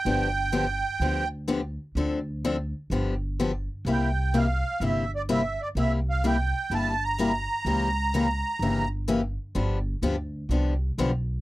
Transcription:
X:1
M:4/4
L:1/8
Q:"Swing" 1/4=126
K:C
V:1 name="Accordion"
g4- g z3 | z8 | g2 f2 e d e d | e f g2 a _b3- |
_b4- b z3 | z8 |]
V:2 name="Steel-string acoustic guitar"
[D,F,B,DG] z [D,F,B,DG] z [D,F,B,DG] z [D,F,B,DG] z | [D,F,CDA] z [D,F,CDA] z [D,F,B,DG] z [D,F,B,DG] z | [C,G,_B,EG] z [C,G,B,EG] z [C,G,B,EG] z [C,G,B,EG] z | [C,G,_B,EG] z [C,G,B,EG] z [C,G,B,EG] z [C,G,B,EG] z |
[^C,E,^A,^CG] z [C,E,A,CG] z [C,E,A,CG] z [C,E,A,CG] z | [D,F,B,DG] z [D,F,B,DG] z [D,F,B,DG] z [D,F,B,DG] z |]
V:3 name="Upright bass" clef=bass
G,,,4 D,,4 | D,,4 G,,,4 | C,,4 G,,,4 | C,,4 G,,,4 |
^C,,4 G,,,4 | G,,,2 D,,2 C,,2 B,,,2 |]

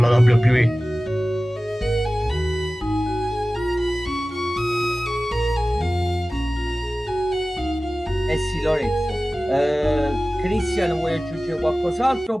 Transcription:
X:1
M:7/8
L:1/8
Q:1/4=120
K:G#dor
V:1 name="Violin"
f e d d c2 d | f g b2 g3 | a b c' c' d'2 c' | a g e2 a3 |
g f e e a3 | g f e e g3 | f e d d e2 f |]
V:2 name="Vibraphone"
F2 D F F2 G | A G F2 D F G | E2 C E E2 G | A G E2 C E G |
F2 D E F2 G | A G F2 D E F | E2 C E E2 F |]
V:3 name="Upright bass" clef=bass
G,,,2 D,,2 G,,,3 | G,,,2 D,,2 G,,,3 | A,,,2 E,,2 A,,,3 | A,,,2 E,,2 A,,,3 |
F,,,2 C,,2 F,,,3 | F,,,2 C,,2 F,,,3 | C,,2 G,,,2 C,,3 |]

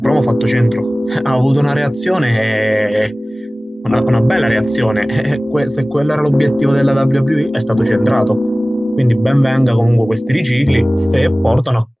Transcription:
X:1
M:4/4
L:1/8
Q:"Swing 16ths" 1/4=62
K:Ador
V:1 name="Tine electric piano"
[A,CEGB]8 | [A,CEGc]4- [A,CEGc] [A,CEGc]3 | [A,B,^DF_B=B]6 [=F,,_A,C_EG=A_B]2 |]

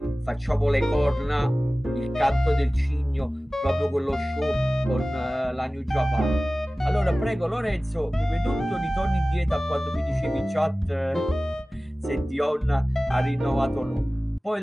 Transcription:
X:1
M:4/4
L:1/8
Q:"Swing" 1/4=134
K:Fmix
V:1 name="Soprano saxophone"
z3 B c z3 | z e f z4 _d | e z f e2 c f2 | z2 g e2 c ^f2 |
z4 f2 g2- | g z d2 =e3 z | z c e z4 z | z =e g z4 z |]
V:2 name="Grand piano"
z3 [CDF_AB] z2 [CDFAB] z | [B,_DF_Ac] z6 z | z4 z [A,EFGc] z2 | z3 [A,DE_Gc] z3 [B,DF=GB] |
z4 z [B,DFGA] z2 | z4 z [CD=EGB] z2 | z [CEFGA] z3 [CDE^FA] z2 | z3 [CD=EGB]3 z2 |]
V:3 name="Upright bass" clef=bass
B,,,2 _A,,,2 (3C,, B,,, A,,, =B,,,2 | B,,,2 C,,2 _D,,2 E,, z | F,,2 E,,2 C,,2 D,, z | E,,2 C,,2 D,,2 C,,2 |
B,,,2 A,,,2 G,,,2 (3B,,, G,,, F,,, | C,,2 =E,,2 (3D,, C,, B,,, G,,2 | F,,2 E,, z D,,2 E,,2 | C,,2 =B,,,2 (3_B,,, G,,, =E,,, A,,,2 |]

